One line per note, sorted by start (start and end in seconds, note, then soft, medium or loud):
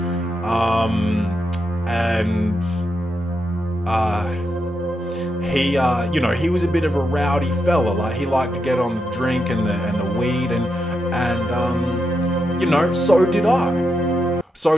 0.00 3.69 F2 medium
0.00 3.68 F3 medium
0.00 3.71 C4 medium
0.00 3.69 F4 medium
0.00 3.70 C5 medium
0.00 3.72 F5 medium
3.70 14.41 F2 medium
3.70 14.41 F3 medium
3.70 14.41 C5 medium
11.08 14.41 C4 medium
11.66 14.41 F5 medium
11.84 14.41 C5 medium
12.12 14.41 F4 medium